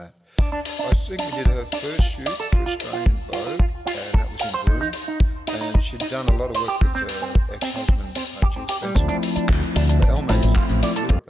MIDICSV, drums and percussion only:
0, 0, Header, 1, 2, 480
1, 0, Start_track
1, 0, Key_signature, -1, "minor"
1, 0, Tempo, 535714
1, 345, Time_signature, 4, 2, 24, 8
1, 10027, End_track
2, 0, Start_track
2, 0, Title_t, "Drums"
2, 345, Note_on_c, 9, 36, 96
2, 435, Note_off_c, 9, 36, 0
2, 586, Note_on_c, 9, 46, 98
2, 675, Note_off_c, 9, 46, 0
2, 824, Note_on_c, 9, 36, 106
2, 914, Note_off_c, 9, 36, 0
2, 1064, Note_on_c, 9, 46, 99
2, 1153, Note_off_c, 9, 46, 0
2, 1303, Note_on_c, 9, 36, 92
2, 1392, Note_off_c, 9, 36, 0
2, 1542, Note_on_c, 9, 46, 98
2, 1632, Note_off_c, 9, 46, 0
2, 1782, Note_on_c, 9, 36, 107
2, 1872, Note_off_c, 9, 36, 0
2, 2026, Note_on_c, 9, 46, 91
2, 2116, Note_off_c, 9, 46, 0
2, 2263, Note_on_c, 9, 36, 96
2, 2352, Note_off_c, 9, 36, 0
2, 2509, Note_on_c, 9, 46, 94
2, 2599, Note_off_c, 9, 46, 0
2, 2743, Note_on_c, 9, 36, 106
2, 2832, Note_off_c, 9, 36, 0
2, 2985, Note_on_c, 9, 46, 103
2, 3075, Note_off_c, 9, 46, 0
2, 3221, Note_on_c, 9, 36, 100
2, 3311, Note_off_c, 9, 36, 0
2, 3469, Note_on_c, 9, 46, 96
2, 3559, Note_off_c, 9, 46, 0
2, 3711, Note_on_c, 9, 36, 106
2, 3800, Note_off_c, 9, 36, 0
2, 3938, Note_on_c, 9, 46, 106
2, 4027, Note_off_c, 9, 46, 0
2, 4185, Note_on_c, 9, 36, 102
2, 4274, Note_off_c, 9, 36, 0
2, 4418, Note_on_c, 9, 46, 94
2, 4508, Note_off_c, 9, 46, 0
2, 4661, Note_on_c, 9, 36, 101
2, 4750, Note_off_c, 9, 36, 0
2, 4903, Note_on_c, 9, 46, 100
2, 4993, Note_off_c, 9, 46, 0
2, 5151, Note_on_c, 9, 36, 99
2, 5240, Note_off_c, 9, 36, 0
2, 5376, Note_on_c, 9, 46, 100
2, 5466, Note_off_c, 9, 46, 0
2, 5630, Note_on_c, 9, 36, 111
2, 5719, Note_off_c, 9, 36, 0
2, 5865, Note_on_c, 9, 46, 100
2, 5954, Note_off_c, 9, 46, 0
2, 6104, Note_on_c, 9, 36, 115
2, 6194, Note_off_c, 9, 36, 0
2, 6351, Note_on_c, 9, 46, 91
2, 6440, Note_off_c, 9, 46, 0
2, 6588, Note_on_c, 9, 36, 101
2, 6678, Note_off_c, 9, 36, 0
2, 6822, Note_on_c, 9, 46, 101
2, 6912, Note_off_c, 9, 46, 0
2, 7065, Note_on_c, 9, 36, 106
2, 7155, Note_off_c, 9, 36, 0
2, 7306, Note_on_c, 9, 46, 98
2, 7395, Note_off_c, 9, 46, 0
2, 7547, Note_on_c, 9, 36, 99
2, 7636, Note_off_c, 9, 36, 0
2, 7784, Note_on_c, 9, 46, 104
2, 7874, Note_off_c, 9, 46, 0
2, 8021, Note_on_c, 9, 69, 46
2, 8028, Note_on_c, 9, 36, 100
2, 8028, Note_on_c, 9, 42, 61
2, 8111, Note_off_c, 9, 69, 0
2, 8118, Note_off_c, 9, 36, 0
2, 8118, Note_off_c, 9, 42, 0
2, 8142, Note_on_c, 9, 42, 43
2, 8232, Note_off_c, 9, 42, 0
2, 8265, Note_on_c, 9, 69, 80
2, 8270, Note_on_c, 9, 46, 99
2, 8355, Note_off_c, 9, 69, 0
2, 8360, Note_off_c, 9, 46, 0
2, 8385, Note_on_c, 9, 42, 59
2, 8388, Note_on_c, 9, 69, 34
2, 8475, Note_off_c, 9, 42, 0
2, 8478, Note_off_c, 9, 69, 0
2, 8501, Note_on_c, 9, 69, 47
2, 8504, Note_on_c, 9, 36, 104
2, 8504, Note_on_c, 9, 39, 94
2, 8505, Note_on_c, 9, 42, 53
2, 8591, Note_off_c, 9, 69, 0
2, 8593, Note_off_c, 9, 36, 0
2, 8593, Note_off_c, 9, 39, 0
2, 8595, Note_off_c, 9, 42, 0
2, 8627, Note_on_c, 9, 42, 44
2, 8717, Note_off_c, 9, 42, 0
2, 8744, Note_on_c, 9, 46, 95
2, 8745, Note_on_c, 9, 69, 84
2, 8834, Note_off_c, 9, 46, 0
2, 8835, Note_off_c, 9, 69, 0
2, 8864, Note_on_c, 9, 42, 55
2, 8872, Note_on_c, 9, 69, 36
2, 8954, Note_off_c, 9, 42, 0
2, 8962, Note_off_c, 9, 69, 0
2, 8982, Note_on_c, 9, 36, 104
2, 8983, Note_on_c, 9, 69, 47
2, 8987, Note_on_c, 9, 42, 52
2, 9071, Note_off_c, 9, 36, 0
2, 9072, Note_off_c, 9, 69, 0
2, 9077, Note_off_c, 9, 42, 0
2, 9104, Note_on_c, 9, 42, 38
2, 9194, Note_off_c, 9, 42, 0
2, 9220, Note_on_c, 9, 46, 102
2, 9220, Note_on_c, 9, 69, 82
2, 9310, Note_off_c, 9, 46, 0
2, 9310, Note_off_c, 9, 69, 0
2, 9343, Note_on_c, 9, 42, 64
2, 9346, Note_on_c, 9, 69, 35
2, 9432, Note_off_c, 9, 42, 0
2, 9436, Note_off_c, 9, 69, 0
2, 9459, Note_on_c, 9, 39, 97
2, 9461, Note_on_c, 9, 42, 58
2, 9463, Note_on_c, 9, 36, 108
2, 9463, Note_on_c, 9, 69, 48
2, 9548, Note_off_c, 9, 39, 0
2, 9551, Note_off_c, 9, 42, 0
2, 9553, Note_off_c, 9, 36, 0
2, 9553, Note_off_c, 9, 69, 0
2, 9580, Note_on_c, 9, 42, 40
2, 9670, Note_off_c, 9, 42, 0
2, 9701, Note_on_c, 9, 46, 92
2, 9706, Note_on_c, 9, 69, 86
2, 9791, Note_off_c, 9, 46, 0
2, 9796, Note_off_c, 9, 69, 0
2, 9821, Note_on_c, 9, 42, 61
2, 9827, Note_on_c, 9, 69, 32
2, 9910, Note_off_c, 9, 42, 0
2, 9917, Note_off_c, 9, 69, 0
2, 9937, Note_on_c, 9, 42, 62
2, 9944, Note_on_c, 9, 69, 44
2, 9945, Note_on_c, 9, 36, 98
2, 10027, Note_off_c, 9, 36, 0
2, 10027, Note_off_c, 9, 42, 0
2, 10027, Note_off_c, 9, 69, 0
2, 10027, End_track
0, 0, End_of_file